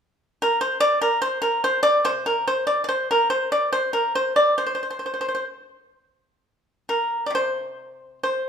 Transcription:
0.42 A#4
0.61 C5
0.80 D5
1.02 A#4
1.22 C5
1.42 A#4
1.64 C5
1.83 D5
2.05 C3 C5
2.26 A#4
2.47 C5
2.67 D5
2.84 D5
2.89 C5
3.11 A#4
3.30 C5
3.52 D5
3.73 C5
3.93 A#4
4.15 C5
4.36 D5
4.58 C5
4.66 C5
4.75 C5
4.83 C5
4.90 C5
4.99 C5
5.06 C5
5.14 C5
5.21 C5
5.28 C5
5.35 C5
6.89 A#4
7.26 D5
7.30 C3
7.35 C5
8.23 C5

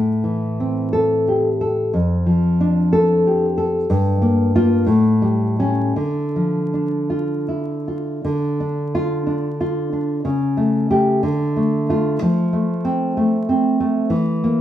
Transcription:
Already playing: A2
0.24 E3
0.60 C4
0.93 A4
1.28 G4
1.61 A4
1.93 F2
2.26 F3
2.61 D4
2.93 A4
3.27 G4
3.58 A4
3.90 G2
4.22 A#3
4.55 A#3 F4
4.87 A2
5.22 G3
5.59 G3 C#4
5.96 D3
6.36 F3
6.74 D4
7.10 F4
7.48 E4
7.88 F4
8.25 D3
8.60 D4
8.95 F4
9.27 D4
9.61 F4
9.93 D4
10.25 C#3
10.57 A3
10.90 A3 G4
11.23 D3
11.56 A3
11.89 A3 F4
12.22 F3
12.53 A3
12.85 C4
13.17 A3
13.49 C4
13.80 A3
14.10 E3
14.44 A#3

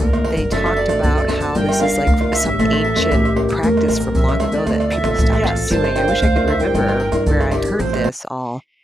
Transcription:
0.00 D2 D3 F4 A4 A#4
0.13 A#3 F4, pandeiro, tamborim, maracas, surdo
0.25 pandeiro, tamborim
0.37 G1, pandeiro, maracas, surdo
0.51 F#1 F#3 C4 D4 A4 E5, pandeiro, tamborim, maracas, surdo
0.66 pandeiro, tamborim, maracas
0.77 D5, pandeiro
0.88 A1 C4 D4 A4, pandeiro, tamborim, maracas
1.03 F#1 F#3 A4, pandeiro, maracas, surdo
1.18 pandeiro, tamborim, maracas
1.28 C4 D4 A4 A5, pandeiro, tamborim, maracas
1.41 pandeiro, maracas, surdo
1.55 G1 G3 D4 F4 A#4 G5, pandeiro, maracas, surdo
1.69 pandeiro, tamborim, maracas
1.80 D4 F4 A#4 F5, pandeiro, tamborim, maracas
1.92 pandeiro, maracas, surdo
2.07 D2 D3, pandeiro, maracas, surdo
2.21 D4 F4 A#4, pandeiro, tamborim, maracas, surdo
2.33 E5, pandeiro, tamborim, maracas
2.44 G#1 C#4 G4, pandeiro, maracas, surdo
2.59 A1 A3 A4, pandeiro, tamborim, maracas, surdo
2.73 pandeiro, tamborim, maracas
2.84 pandeiro
2.96 E2 C#4 G4 A#4, pandeiro, tamborim, maracas
3.11 A1 E3 G4, pandeiro, maracas, surdo
3.25 pandeiro, tamborim, maracas
3.36 C#4 G4 A#4, pandeiro, tamborim
3.49 pandeiro, maracas, surdo
3.63 E2 A3 C#4 G4 A#4, pandeiro, maracas, surdo
3.77 pandeiro, tamborim, maracas
3.88 A1 C#4 G4 A#4, pandeiro, tamborim, maracas
4.00 pandeiro, maracas, surdo
4.14 A#1 E3 E5, pandeiro, maracas, surdo
4.29 C#4 G4 A#4, pandeiro, tamborim, maracas, surdo
4.40 C#2 E5, pandeiro, tamborim, maracas, surdo
4.52 C4 F4 A4 D5, pandeiro, maracas, surdo
4.67 D2 D3 A4, pandeiro, tamborim, maracas, surdo
4.80 pandeiro, tamborim, maracas
4.91 E5, pandeiro, maracas
5.03 A1 C4 F4 A4, pandeiro, tamborim, maracas
5.18 A1 A2, pandeiro, maracas, surdo
5.33 pandeiro, tamborim, maracas
5.44 C4 F4 A4 F5, pandeiro, tamborim
5.56 pandeiro, maracas, surdo
5.70 G1 G3 D4 F4 A#4 C5 A5, pandeiro, maracas, surdo
5.84 pandeiro, tamborim, maracas
5.96 D4 F4 A#4 G5, pandeiro, tamborim, maracas
6.08 F5, pandeiro, maracas, surdo
6.22 D2 D3, pandeiro, maracas, surdo
6.36 D4 F4 A#4, pandeiro, tamborim, maracas, surdo
6.48 E5, pandeiro, tamborim, surdo
6.60 G1 D4 E4 A#4 G5, pandeiro, maracas, surdo
6.74 G1 G3 A#4, pandeiro, tamborim, maracas, surdo
6.88 pandeiro, tamborim, maracas
7.00 pandeiro
7.12 G2 D4 E4 A#4, pandeiro, tamborim, maracas
7.26 G1 G3 A4, pandeiro, maracas, surdo
7.40 pandeiro, tamborim, maracas
7.51 D4 E4 G4 A#4, pandeiro, tamborim, maracas
7.65 pandeiro, maracas, surdo
7.79 A1 A2 F3 C4 E4 C5, pandeiro, maracas, surdo
7.93 pandeiro, tamborim, maracas
8.04 F3 C4 E4, pandeiro, tamborim

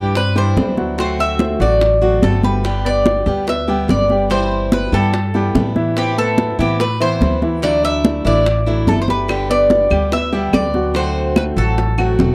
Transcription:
Already playing: G2 E3 G3 D4 E4 G4 G5
0.15 C4 B4 C5 D5, muted steel-string acoustic guitar stroke, high bongo, high conga
0.36 E3 G3 D4 E4 G4 C5 G5, high bongo, high conga
0.56 D2 E3 G3 D4 E4, high bongo, low bongo, high conga
0.77 F#3 F#4 F#5, high bongo, high conga
0.98 D3 F#3 A3 C4 F#4 C5 F#5, high bongo, high conga
1.19 E5, high conga
1.39 A3 A4 C5, high bongo, high conga
1.60 A1 F#3 A3 C4 F#4 D5 F#5, high bongo, high conga
1.81 muted steel-string acoustic guitar stroke, high bongo, high conga
2.02 F#3 A3 C4 F#4 F#5, high bongo, high conga
2.22 G1 D3 A3 C4 F#4 A4, high bongo, low bongo, high conga
2.43 G3 B4 G5, high bongo, high conga
2.64 D3 G3 B3 G4, high bongo, high conga
2.85 B3 B4 D5, high conga
3.06 high bongo, high conga
3.26 D2 G3 B3 G4 G5, high bongo, high conga
3.47 B3 B4 D5 E5, muted steel-string acoustic guitar stroke, high bongo, high conga
3.68 G3 B3 G4 G5, high bongo, high conga
3.88 G1 D3 G3 B3 G4 D5, high bongo, low bongo, high conga
4.09 G3 G4 G5, high bongo, high conga
4.30 C3 E3 G3 E4 G4 C5 G5, high bongo, high conga
4.52 high conga
4.72 B3 B4 C5, high bongo, high conga
4.92 G2 E3 G3 B3 E4 G4 A4 G5, high bongo, high conga
5.13 muted steel-string acoustic guitar stroke, high bongo, high conga
5.34 E3 G3 B3 E4 G4 G5, high bongo, high conga
5.55 A2 E3 G3 B3 E4, high bongo, low bongo, high conga
5.76 E3 E4 E5, high bongo, high conga
5.96 E3 B3 C4 E4 G4, high bongo, high conga
6.17 A3 A4 B4, high conga
6.38 high bongo, high conga
6.59 A2 E3 B3 C4 E4 G4 E5, high bongo, high conga
6.79 A3 A4 B4, muted steel-string acoustic guitar stroke, high bongo, high conga
7.00 E3 B3 C4 E4 C5 E5, high bongo, high conga
7.21 D2 E3 B3 C4 E4, high bongo, low bongo, high conga
7.42 E3 E4 E5, high bongo, high conga
7.62 D3 E3 F#3 A3 D4 E4 D5 E5, high bongo, high conga
7.84 E5, high conga
8.05 A3 A4 D5, high bongo, high conga
8.24 A1 E3 F#3 A3 D4 E4 D5 E5, high bongo, high conga
8.46 muted steel-string acoustic guitar stroke, high bongo, high conga
8.66 E3 F#3 A3 D4 E4 E5, high bongo, high conga
8.87 G1 F#3 A3 D4 E4 A4, high bongo, low bongo, high conga
9.02 C5
9.08 G4 B4 G5, high bongo, high conga
9.28 D3 G3 B3 G4, high bongo, high conga, claves
9.50 B3 B4 D5, high conga
9.70 high bongo, high conga
9.90 D2 G3 B3 G4 G5, high bongo, high conga, claves
10.12 B3 B4 D5 E5, muted steel-string acoustic guitar stroke, high bongo, high conga
10.32 G3 B3 G4 G5, high bongo, high conga
10.53 D2 D3 G3 B3 G4 D5, high bongo, low bongo, high conga, claves
10.74 F#3 F#4 F#5, high bongo, high conga
10.94 D3 F#3 A3 C4 F#4 C5 F#5, high bongo, high conga
11.16 high conga
11.36 A3 A4 B4 C5, high bongo, high conga, claves
11.56 A1 F#3 A3 C4 F#4 A4 F#5, high bongo, high conga
11.78 muted steel-string acoustic guitar stroke, high bongo, high conga
11.98 F#3 A3 C4 F#4 F#5, high bongo, high conga, claves
12.18 E1 D3 A3 C4 F#4, high bongo, low bongo, high conga

